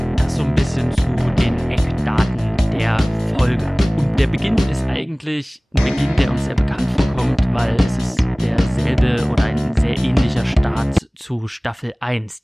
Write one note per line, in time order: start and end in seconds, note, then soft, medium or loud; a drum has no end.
0.00 0.12 E1 medium
0.18 0.35 E1 medium
0.18 kick loud
0.18 closed hi-hat medium
0.37 0.54 D2 medium
0.37 closed hi-hat medium
0.57 0.92 E1 medium
0.57 kick loud
0.57 snare loud
0.57 closed hi-hat medium
0.78 closed hi-hat medium
0.97 1.15 E1 medium
0.97 kick loud
0.97 closed hi-hat medium
1.17 1.34 E1 medium
1.17 snare soft
1.17 closed hi-hat medium
1.38 1.73 E1 medium
1.38 kick medium
1.38 snare loud
1.38 closed hi-hat medium
1.58 closed hi-hat medium
1.77 1.95 E1 medium
1.77 kick medium
1.77 closed hi-hat medium
1.98 2.15 D2 medium
1.98 closed hi-hat medium
2.18 2.35 B1 medium
2.18 kick loud
2.18 snare medium
2.18 closed hi-hat medium
2.38 2.55 A1 medium
2.38 closed hi-hat soft
2.58 2.76 A1 medium
2.58 kick loud
2.58 closed hi-hat medium
2.78 2.95 A1 medium
2.78 snare soft
2.78 closed hi-hat medium
2.99 3.33 A1 medium
2.99 kick loud
2.99 snare loud
2.99 closed hi-hat medium
3.19 closed hi-hat medium
3.39 3.56 A1 medium
3.39 kick loud
3.39 closed hi-hat medium
3.58 3.75 F#1 medium
3.58 closed hi-hat medium
3.79 4.13 A1 medium
3.79 kick loud
3.79 snare medium
3.79 closed hi-hat medium
3.98 closed hi-hat medium
4.18 4.36 A1 medium
4.18 kick medium
4.18 closed hi-hat medium
4.38 4.56 A1 medium
4.38 closed hi-hat medium
4.57 4.92 C2 medium
4.57 kick loud
4.57 snare loud
4.57 closed hi-hat medium
4.77 closed hi-hat medium
5.77 5.92 C#2 loud
5.77 kick loud
5.77 crash loud
5.97 6.11 C#2 medium
5.97 closed hi-hat medium
6.18 6.46 C#2 medium
6.18 kick loud
6.18 snare loud
6.37 closed hi-hat medium
6.58 6.72 C#2 medium
6.58 kick loud
6.78 6.92 B1 medium
6.78 snare soft
6.78 closed hi-hat medium
6.98 7.12 C#2 medium
6.98 kick medium
6.98 snare loud
7.17 7.31 B1 medium
7.17 closed hi-hat medium
7.39 7.52 B1 medium
7.39 kick loud
7.57 7.71 B1 medium
7.57 closed hi-hat medium
7.79 8.07 B1 medium
7.79 kick loud
7.79 snare loud
7.99 closed hi-hat medium
8.19 8.32 B1 loud
8.19 kick loud
8.38 8.52 A1 medium
8.38 snare soft
8.38 closed hi-hat medium
8.58 8.78 B1 medium
8.58 kick loud
8.58 snare loud
8.78 8.92 D2 medium
8.78 closed hi-hat medium
8.98 9.12 D2 medium
8.98 kick loud
9.17 9.32 D2 medium
9.17 closed hi-hat medium
9.38 9.65 D2 medium
9.38 kick loud
9.38 snare loud
9.57 closed hi-hat medium
9.77 9.91 D2 medium
9.77 kick loud
9.96 10.11 B1 medium
9.96 closed hi-hat medium
10.17 10.31 D2 medium
10.17 kick loud
10.17 snare loud
10.36 10.51 B1 medium
10.36 closed hi-hat medium
10.56 10.70 C#2 loud
10.56 kick loud
10.75 10.90 C#2 medium
10.75 closed hi-hat medium